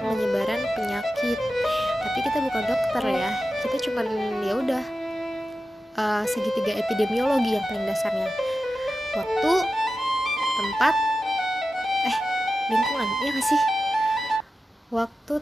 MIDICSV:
0, 0, Header, 1, 2, 480
1, 0, Start_track
1, 0, Key_signature, 1, "minor"
1, 0, Tempo, 496689
1, 43, Time_signature, 3, 2, 24, 8
1, 2444, Tempo, 517688
1, 3884, Tempo, 542495
1, 5804, Tempo, 504626
1, 7724, Tempo, 495050
1, 11084, Tempo, 485830
1, 13719, End_track
2, 0, Start_track
2, 0, Title_t, "Violin"
2, 0, Program_c, 0, 40
2, 33, Note_on_c, 0, 57, 77
2, 155, Note_off_c, 0, 57, 0
2, 161, Note_on_c, 0, 71, 69
2, 396, Note_off_c, 0, 71, 0
2, 398, Note_on_c, 0, 72, 71
2, 520, Note_off_c, 0, 72, 0
2, 522, Note_on_c, 0, 74, 85
2, 639, Note_on_c, 0, 76, 74
2, 640, Note_off_c, 0, 74, 0
2, 758, Note_on_c, 0, 78, 66
2, 759, Note_off_c, 0, 76, 0
2, 998, Note_off_c, 0, 78, 0
2, 1005, Note_on_c, 0, 76, 74
2, 1053, Note_off_c, 0, 76, 0
2, 1126, Note_on_c, 0, 74, 72
2, 1356, Note_on_c, 0, 72, 65
2, 1362, Note_off_c, 0, 74, 0
2, 1468, Note_on_c, 0, 71, 81
2, 1479, Note_off_c, 0, 72, 0
2, 1588, Note_on_c, 0, 75, 71
2, 1595, Note_off_c, 0, 71, 0
2, 1826, Note_on_c, 0, 76, 70
2, 1834, Note_off_c, 0, 75, 0
2, 1944, Note_on_c, 0, 78, 80
2, 1954, Note_off_c, 0, 76, 0
2, 2073, Note_off_c, 0, 78, 0
2, 2080, Note_on_c, 0, 79, 76
2, 2180, Note_on_c, 0, 81, 69
2, 2202, Note_off_c, 0, 79, 0
2, 2423, Note_on_c, 0, 78, 72
2, 2433, Note_off_c, 0, 81, 0
2, 2549, Note_off_c, 0, 78, 0
2, 2553, Note_on_c, 0, 76, 75
2, 2782, Note_on_c, 0, 75, 67
2, 2793, Note_off_c, 0, 76, 0
2, 2898, Note_on_c, 0, 60, 76
2, 2915, Note_off_c, 0, 75, 0
2, 3016, Note_on_c, 0, 78, 69
2, 3030, Note_off_c, 0, 60, 0
2, 3267, Note_on_c, 0, 76, 68
2, 3268, Note_off_c, 0, 78, 0
2, 3379, Note_on_c, 0, 74, 73
2, 3393, Note_off_c, 0, 76, 0
2, 3499, Note_on_c, 0, 72, 61
2, 3507, Note_off_c, 0, 74, 0
2, 3616, Note_on_c, 0, 71, 57
2, 3628, Note_off_c, 0, 72, 0
2, 3865, Note_on_c, 0, 69, 57
2, 3867, Note_off_c, 0, 71, 0
2, 3976, Note_on_c, 0, 67, 57
2, 3992, Note_off_c, 0, 69, 0
2, 4104, Note_off_c, 0, 67, 0
2, 4106, Note_on_c, 0, 66, 53
2, 4348, Note_off_c, 0, 66, 0
2, 4348, Note_on_c, 0, 64, 52
2, 5563, Note_off_c, 0, 64, 0
2, 5798, Note_on_c, 0, 71, 74
2, 5914, Note_off_c, 0, 71, 0
2, 5925, Note_on_c, 0, 72, 63
2, 6161, Note_off_c, 0, 72, 0
2, 6178, Note_on_c, 0, 74, 61
2, 6291, Note_on_c, 0, 76, 68
2, 6292, Note_off_c, 0, 74, 0
2, 6406, Note_off_c, 0, 76, 0
2, 6407, Note_on_c, 0, 78, 65
2, 6526, Note_off_c, 0, 78, 0
2, 6526, Note_on_c, 0, 79, 64
2, 6756, Note_on_c, 0, 81, 77
2, 6765, Note_off_c, 0, 79, 0
2, 6880, Note_off_c, 0, 81, 0
2, 6883, Note_on_c, 0, 79, 76
2, 7117, Note_on_c, 0, 78, 69
2, 7123, Note_off_c, 0, 79, 0
2, 7239, Note_on_c, 0, 76, 72
2, 7241, Note_off_c, 0, 78, 0
2, 7713, Note_off_c, 0, 76, 0
2, 7713, Note_on_c, 0, 74, 78
2, 7838, Note_off_c, 0, 74, 0
2, 7838, Note_on_c, 0, 72, 72
2, 8075, Note_on_c, 0, 71, 64
2, 8078, Note_off_c, 0, 72, 0
2, 8195, Note_on_c, 0, 72, 69
2, 8197, Note_off_c, 0, 71, 0
2, 8310, Note_on_c, 0, 74, 75
2, 8317, Note_off_c, 0, 72, 0
2, 8556, Note_off_c, 0, 74, 0
2, 8564, Note_on_c, 0, 76, 68
2, 8676, Note_on_c, 0, 69, 77
2, 8683, Note_off_c, 0, 76, 0
2, 8789, Note_on_c, 0, 78, 76
2, 8797, Note_off_c, 0, 69, 0
2, 9036, Note_off_c, 0, 78, 0
2, 9043, Note_on_c, 0, 79, 76
2, 9156, Note_on_c, 0, 81, 82
2, 9163, Note_off_c, 0, 79, 0
2, 9273, Note_on_c, 0, 83, 76
2, 9276, Note_off_c, 0, 81, 0
2, 9396, Note_on_c, 0, 84, 77
2, 9398, Note_off_c, 0, 83, 0
2, 9635, Note_off_c, 0, 84, 0
2, 9651, Note_on_c, 0, 86, 89
2, 9768, Note_off_c, 0, 86, 0
2, 9780, Note_on_c, 0, 84, 85
2, 10008, Note_off_c, 0, 84, 0
2, 10019, Note_on_c, 0, 83, 71
2, 10131, Note_on_c, 0, 81, 83
2, 10132, Note_off_c, 0, 83, 0
2, 10599, Note_off_c, 0, 81, 0
2, 10607, Note_on_c, 0, 79, 84
2, 10725, Note_off_c, 0, 79, 0
2, 10741, Note_on_c, 0, 78, 83
2, 10969, Note_on_c, 0, 76, 74
2, 10974, Note_off_c, 0, 78, 0
2, 11087, Note_off_c, 0, 76, 0
2, 11094, Note_on_c, 0, 78, 87
2, 11207, Note_off_c, 0, 78, 0
2, 11210, Note_on_c, 0, 79, 84
2, 11443, Note_off_c, 0, 79, 0
2, 11465, Note_on_c, 0, 81, 81
2, 11569, Note_on_c, 0, 78, 82
2, 11575, Note_off_c, 0, 81, 0
2, 11803, Note_off_c, 0, 78, 0
2, 11816, Note_on_c, 0, 79, 78
2, 12052, Note_off_c, 0, 79, 0
2, 12059, Note_on_c, 0, 81, 92
2, 12172, Note_off_c, 0, 81, 0
2, 12182, Note_on_c, 0, 83, 85
2, 12294, Note_off_c, 0, 83, 0
2, 12302, Note_on_c, 0, 84, 79
2, 12532, Note_off_c, 0, 84, 0
2, 12545, Note_on_c, 0, 83, 82
2, 12776, Note_on_c, 0, 81, 85
2, 12777, Note_off_c, 0, 83, 0
2, 13008, Note_off_c, 0, 81, 0
2, 13009, Note_on_c, 0, 79, 86
2, 13249, Note_off_c, 0, 79, 0
2, 13258, Note_on_c, 0, 81, 83
2, 13490, Note_on_c, 0, 83, 93
2, 13491, Note_off_c, 0, 81, 0
2, 13608, Note_off_c, 0, 83, 0
2, 13622, Note_on_c, 0, 81, 83
2, 13667, Note_off_c, 0, 81, 0
2, 13719, End_track
0, 0, End_of_file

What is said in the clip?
penyebaran penyakit. Tapi kita bukan dokter ya. Kita cuman ya udah uh, segitiga epidemiologi yang paling dasarnya. Waktu tempat eh lingkungan ya gak sih? Waktu